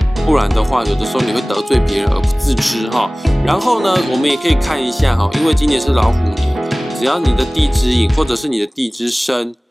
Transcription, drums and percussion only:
0.01 kick
0.16 closed hi-hat
0.51 kick, closed hi-hat
0.85 closed hi-hat
1.19 cross-stick, snare, closed hi-hat
1.38 closed hi-hat
1.54 closed hi-hat
1.74 kick
1.89 closed hi-hat
2.07 kick, snare
2.24 kick, closed hi-hat
2.57 cross-stick, snare, closed hi-hat
2.92 closed hi-hat
3.27 kick, closed hi-hat
3.61 closed hi-hat
3.95 cross-stick, snare, closed hi-hat
4.14 closed hi-hat
4.30 closed hi-hat
4.50 kick
4.64 closed hi-hat
5.00 kick, closed hi-hat
5.33 cross-stick, snare, closed hi-hat
5.53 kick
5.68 closed hi-hat
6.03 kick, closed hi-hat
6.37 closed hi-hat
6.71 cross-stick, snare, closed hi-hat
6.90 closed hi-hat
7.06 closed hi-hat
7.25 kick, closed hi-hat
7.40 closed hi-hat
7.59 kick, snare
7.75 kick, closed hi-hat
8.10 kick, snare

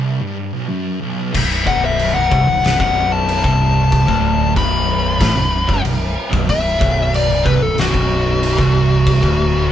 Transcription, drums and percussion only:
1.34 kick, crash
1.67 kick
1.99 crash
2.32 kick
2.64 snare, crash
2.80 kick
3.29 crash
3.44 kick
3.92 kick, crash
4.08 kick
4.56 kick, crash
5.21 kick, snare, crash
5.69 kick
5.85 crash
6.33 kick
6.49 kick, crash
6.81 kick
7.14 crash
7.46 kick
7.78 snare, crash
7.94 kick
8.43 crash
8.58 kick, snare
9.07 kick, crash
9.23 kick

